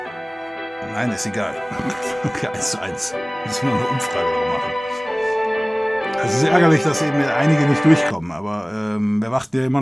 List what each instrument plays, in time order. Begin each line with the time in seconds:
Already playing: bassoon B3, clarinet B4
0.05 double bass section E2, cello section E3, viola section B3 G4, french horn section E4, violin section E5, flute section E5, oboe G5
0.55 double bass section E2, viola section B3 G4, violin section E5
1.01 double bass section E2, french horn section B3, violin section B4, flute section B4
1.05 cello section B2, viola section B3 G4, violin section E5
1.52 double bass section E2, viola section B3 G4, violin section E5
2.02 double bass section E2, viola section B3 G4, violin section E5
2.57 double bass section E2, viola section B3 G4, violin section E5
3.11 timpani G2, double bass section G2, bassoon B3, viola section B3 G4, cello section B3, french horn section B4, violin section D5 B5, clarinet D5, flute section B5
3.65 double bass section G2, viola section B3 G4, violin section D5
4.12 double bass section G2, viola section B3 G4, violin section D5
4.59 double bass section G2, viola section B3 G4, violin section D5
5.05 double bass section F#2, cello section A3, bassoon C4, viola section C4 A4, french horn section A4, violin section D5 A5, oboe A5, flute section A5
5.54 double bass section F#2, viola section C4 A4, violin section D5
6.00 double bass section G2, timpani G2, cello section G3, viola section B3 G4, french horn section G4, violin section D5 G5, oboe G5, flute section G5
6.48 double bass section G2, viola section B3 G4, violin section D5
6.94 double bass section G2, cello section D3, viola section B3 G4, bassoon B3, french horn section D4, violin section D5
6.98 flute section D5
7.41 double bass section G2, viola section B3 G4, violin section D5
7.92 double bass section G2, viola section B3 G4, violin section D5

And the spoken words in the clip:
Nein, ist egal. Okay, eins zu eins. Müssen wir noch eine Umfrage darum machen. Also es ist ärgerlich, dass eben einige nicht durchkommen, aber ähm, wir warten ja immer